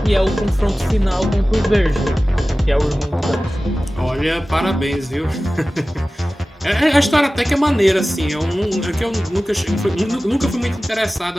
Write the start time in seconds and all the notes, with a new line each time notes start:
0.06 F2, kick, closed hi-hat
0.16 F1 G#2, cross-stick
0.27 F1 F2 F3 G#3 C4, cross-stick, open hi-hat
0.38 F1, cross-stick, closed hi-hat
0.48 F2, kick, closed hi-hat
0.59 F1 D#2
0.69 F1, open hi-hat
0.80 F1 F2, closed hi-hat
0.90 G#2, kick, closed hi-hat
1.01 F1 F2
1.11 F1, open hi-hat
1.22 F1 F2 F3 G#3 C4, closed hi-hat
1.32 D#2, kick, closed hi-hat
1.43 F1
1.53 F1 F2, open hi-hat
1.64 F1 G#2, cross-stick, closed hi-hat
1.75 F2, kick, closed hi-hat
1.86 F1, cross-stick
1.96 F1 F2 F3 G#3 C4, cross-stick, open hi-hat
2.07 F1 D#2, cross-stick, closed hi-hat
2.17 kick, closed hi-hat
2.28 F1 F2
2.38 F1 G#2, kick, cross-stick, open hi-hat
2.49 F1 F2, closed hi-hat
2.59 kick, closed hi-hat
2.70 F1 F2
2.80 F1 F2, open hi-hat
2.91 F1 F2, closed hi-hat
3.01 D#2, closed hi-hat
3.12 F2 F3
3.23 F2 F3 G#3 C4, open hi-hat
3.33 F2, cross-stick, closed hi-hat
3.44 F2, crash, impact, shaker
3.65 F2 F3 G#3 C4, shaker
3.76 D#2, shaker
3.86 shaker
3.97 F2
4.07 G#2, shaker
4.18 F2, shaker
4.28 shaker
4.39 F2
4.49 D#2, shaker
4.60 F3 G#3 C4, shaker
4.70 F2, shaker
4.81 G#2
4.92 F2, shaker
5.02 shaker
5.13 F2, shaker
5.24 D#2
5.34 F3 G#3 C4, shaker
5.45 F2, shaker
5.55 G#2, shaker
5.66 F2
5.76 shaker
5.87 F2, shaker
5.97 D#2, shaker
6.18 F2, shaker
6.29 G#2, shaker
6.40 F2, shaker
6.61 F2, shaker
6.71 D#2, shaker
6.82 shaker
6.92 F2
7.03 G#2 F3 G#3 C4, shaker
7.14 F2, shaker
7.24 shaker
7.35 F2
7.45 D#2, shaker
7.56 shaker
7.66 F2, shaker
7.77 G#2
7.87 F2, shaker
7.98 F3 G#3 C4, shaker
8.08 F2, shaker
8.19 D#2
8.30 shaker
8.40 F2, shaker
8.50 G#2, shaker
8.61 F2
8.72 F3 G#3 C4, shaker
8.83 F2, shaker
8.93 D#2, shaker
9.14 F2, shaker
9.25 G#2, shaker
9.35 F2, shaker
9.56 F2, shaker
9.67 F2 F3 G#3 C4, shaker
9.77 G#2, shaker
9.88 F2
9.99 F#2, shaker
10.09 F3, shaker
10.20 shaker
10.31 F2
10.41 D#2 F3 G#3 C4, shaker
10.52 shaker
10.62 F2, shaker
10.73 G#2
10.83 F2, shaker
10.94 shaker
11.04 F2, shaker
11.15 D#2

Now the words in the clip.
e é o confronto final contra o Virgil, que é o irmão do Dante. Olha, parabéns, viu? É, é, a história até que é maneira, assim. Eu, é que eu nunca, fui, nunca fui muito interessado